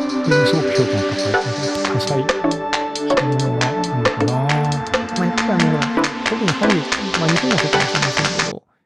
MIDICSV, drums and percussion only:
0, 0, Header, 1, 2, 480
1, 0, Start_track
1, 0, Tempo, 441176
1, 97, Time_signature, 4, 2, 24, 8
1, 9265, End_track
2, 0, Start_track
2, 0, Title_t, "Drums"
2, 13, Note_on_c, 9, 54, 31
2, 98, Note_off_c, 9, 54, 0
2, 98, Note_on_c, 9, 54, 52
2, 207, Note_off_c, 9, 54, 0
2, 263, Note_on_c, 9, 54, 34
2, 341, Note_off_c, 9, 54, 0
2, 341, Note_on_c, 9, 54, 79
2, 450, Note_off_c, 9, 54, 0
2, 502, Note_on_c, 9, 54, 33
2, 574, Note_off_c, 9, 54, 0
2, 574, Note_on_c, 9, 54, 49
2, 683, Note_off_c, 9, 54, 0
2, 734, Note_on_c, 9, 54, 32
2, 817, Note_off_c, 9, 54, 0
2, 817, Note_on_c, 9, 54, 85
2, 926, Note_off_c, 9, 54, 0
2, 980, Note_on_c, 9, 54, 39
2, 1058, Note_off_c, 9, 54, 0
2, 1058, Note_on_c, 9, 54, 50
2, 1167, Note_off_c, 9, 54, 0
2, 1215, Note_on_c, 9, 54, 31
2, 1290, Note_off_c, 9, 54, 0
2, 1290, Note_on_c, 9, 54, 88
2, 1398, Note_off_c, 9, 54, 0
2, 1457, Note_on_c, 9, 54, 36
2, 1535, Note_off_c, 9, 54, 0
2, 1535, Note_on_c, 9, 54, 45
2, 1644, Note_off_c, 9, 54, 0
2, 1695, Note_on_c, 9, 54, 35
2, 1773, Note_off_c, 9, 54, 0
2, 1773, Note_on_c, 9, 54, 81
2, 1882, Note_off_c, 9, 54, 0
2, 1933, Note_on_c, 9, 54, 39
2, 2015, Note_on_c, 9, 39, 46
2, 2015, Note_on_c, 9, 42, 62
2, 2041, Note_off_c, 9, 54, 0
2, 2124, Note_off_c, 9, 39, 0
2, 2124, Note_off_c, 9, 42, 0
2, 2256, Note_on_c, 9, 46, 102
2, 2364, Note_off_c, 9, 46, 0
2, 2495, Note_on_c, 9, 37, 110
2, 2495, Note_on_c, 9, 39, 49
2, 2495, Note_on_c, 9, 42, 63
2, 2604, Note_off_c, 9, 37, 0
2, 2604, Note_off_c, 9, 39, 0
2, 2604, Note_off_c, 9, 42, 0
2, 2735, Note_on_c, 9, 46, 107
2, 2844, Note_off_c, 9, 46, 0
2, 2976, Note_on_c, 9, 39, 52
2, 2976, Note_on_c, 9, 42, 63
2, 3085, Note_off_c, 9, 39, 0
2, 3085, Note_off_c, 9, 42, 0
2, 3215, Note_on_c, 9, 46, 106
2, 3324, Note_off_c, 9, 46, 0
2, 3374, Note_on_c, 9, 42, 64
2, 3455, Note_off_c, 9, 42, 0
2, 3455, Note_on_c, 9, 37, 115
2, 3455, Note_on_c, 9, 39, 55
2, 3455, Note_on_c, 9, 42, 62
2, 3564, Note_off_c, 9, 37, 0
2, 3564, Note_off_c, 9, 39, 0
2, 3564, Note_off_c, 9, 42, 0
2, 3615, Note_on_c, 9, 42, 35
2, 3694, Note_on_c, 9, 46, 106
2, 3723, Note_off_c, 9, 42, 0
2, 3803, Note_off_c, 9, 46, 0
2, 3935, Note_on_c, 9, 39, 59
2, 3935, Note_on_c, 9, 42, 62
2, 4043, Note_off_c, 9, 39, 0
2, 4043, Note_off_c, 9, 42, 0
2, 4174, Note_on_c, 9, 46, 102
2, 4283, Note_off_c, 9, 46, 0
2, 4415, Note_on_c, 9, 37, 120
2, 4415, Note_on_c, 9, 39, 61
2, 4415, Note_on_c, 9, 42, 60
2, 4524, Note_off_c, 9, 37, 0
2, 4524, Note_off_c, 9, 39, 0
2, 4524, Note_off_c, 9, 42, 0
2, 4575, Note_on_c, 9, 37, 53
2, 4575, Note_on_c, 9, 46, 60
2, 4655, Note_off_c, 9, 46, 0
2, 4655, Note_on_c, 9, 46, 104
2, 4684, Note_off_c, 9, 37, 0
2, 4764, Note_off_c, 9, 46, 0
2, 4895, Note_on_c, 9, 39, 66
2, 4895, Note_on_c, 9, 42, 60
2, 5004, Note_off_c, 9, 39, 0
2, 5004, Note_off_c, 9, 42, 0
2, 5055, Note_on_c, 9, 42, 35
2, 5135, Note_on_c, 9, 46, 107
2, 5164, Note_off_c, 9, 42, 0
2, 5244, Note_off_c, 9, 46, 0
2, 5294, Note_on_c, 9, 42, 62
2, 5376, Note_off_c, 9, 42, 0
2, 5376, Note_on_c, 9, 37, 121
2, 5376, Note_on_c, 9, 39, 68
2, 5376, Note_on_c, 9, 42, 61
2, 5484, Note_off_c, 9, 37, 0
2, 5484, Note_off_c, 9, 39, 0
2, 5484, Note_off_c, 9, 42, 0
2, 5535, Note_on_c, 9, 42, 36
2, 5616, Note_on_c, 9, 46, 102
2, 5644, Note_off_c, 9, 42, 0
2, 5725, Note_off_c, 9, 46, 0
2, 5856, Note_on_c, 9, 39, 75
2, 5856, Note_on_c, 9, 42, 62
2, 5964, Note_off_c, 9, 39, 0
2, 5964, Note_off_c, 9, 42, 0
2, 6095, Note_on_c, 9, 39, 75
2, 6095, Note_on_c, 9, 46, 99
2, 6204, Note_off_c, 9, 39, 0
2, 6204, Note_off_c, 9, 46, 0
2, 6336, Note_on_c, 9, 39, 78
2, 6336, Note_on_c, 9, 42, 63
2, 6445, Note_off_c, 9, 39, 0
2, 6445, Note_off_c, 9, 42, 0
2, 6575, Note_on_c, 9, 39, 82
2, 6575, Note_on_c, 9, 46, 102
2, 6684, Note_off_c, 9, 39, 0
2, 6684, Note_off_c, 9, 46, 0
2, 6815, Note_on_c, 9, 39, 81
2, 6815, Note_on_c, 9, 42, 64
2, 6924, Note_off_c, 9, 39, 0
2, 6924, Note_off_c, 9, 42, 0
2, 7056, Note_on_c, 9, 39, 83
2, 7056, Note_on_c, 9, 46, 102
2, 7165, Note_off_c, 9, 39, 0
2, 7165, Note_off_c, 9, 46, 0
2, 7215, Note_on_c, 9, 42, 60
2, 7295, Note_off_c, 9, 42, 0
2, 7295, Note_on_c, 9, 39, 86
2, 7295, Note_on_c, 9, 42, 60
2, 7403, Note_off_c, 9, 39, 0
2, 7403, Note_off_c, 9, 42, 0
2, 7453, Note_on_c, 9, 42, 35
2, 7534, Note_on_c, 9, 39, 89
2, 7534, Note_on_c, 9, 46, 103
2, 7562, Note_off_c, 9, 42, 0
2, 7643, Note_off_c, 9, 39, 0
2, 7643, Note_off_c, 9, 46, 0
2, 7774, Note_on_c, 9, 39, 90
2, 7774, Note_on_c, 9, 42, 62
2, 7883, Note_off_c, 9, 39, 0
2, 7883, Note_off_c, 9, 42, 0
2, 7933, Note_on_c, 9, 39, 85
2, 8016, Note_off_c, 9, 39, 0
2, 8016, Note_on_c, 9, 39, 92
2, 8016, Note_on_c, 9, 46, 98
2, 8125, Note_off_c, 9, 39, 0
2, 8125, Note_off_c, 9, 46, 0
2, 8175, Note_on_c, 9, 39, 83
2, 8255, Note_off_c, 9, 39, 0
2, 8255, Note_on_c, 9, 39, 98
2, 8255, Note_on_c, 9, 42, 65
2, 8364, Note_off_c, 9, 39, 0
2, 8364, Note_off_c, 9, 42, 0
2, 8415, Note_on_c, 9, 39, 88
2, 8415, Note_on_c, 9, 46, 60
2, 8495, Note_off_c, 9, 39, 0
2, 8495, Note_off_c, 9, 46, 0
2, 8495, Note_on_c, 9, 39, 99
2, 8495, Note_on_c, 9, 46, 98
2, 8604, Note_off_c, 9, 39, 0
2, 8604, Note_off_c, 9, 46, 0
2, 8655, Note_on_c, 9, 39, 88
2, 8736, Note_off_c, 9, 39, 0
2, 8736, Note_on_c, 9, 39, 98
2, 8736, Note_on_c, 9, 42, 63
2, 8845, Note_off_c, 9, 39, 0
2, 8845, Note_off_c, 9, 42, 0
2, 8895, Note_on_c, 9, 39, 94
2, 8895, Note_on_c, 9, 42, 36
2, 8977, Note_off_c, 9, 39, 0
2, 8977, Note_on_c, 9, 39, 101
2, 8977, Note_on_c, 9, 46, 102
2, 9004, Note_off_c, 9, 42, 0
2, 9086, Note_off_c, 9, 39, 0
2, 9086, Note_off_c, 9, 46, 0
2, 9136, Note_on_c, 9, 39, 91
2, 9136, Note_on_c, 9, 42, 64
2, 9245, Note_off_c, 9, 39, 0
2, 9245, Note_off_c, 9, 42, 0
2, 9265, End_track
0, 0, End_of_file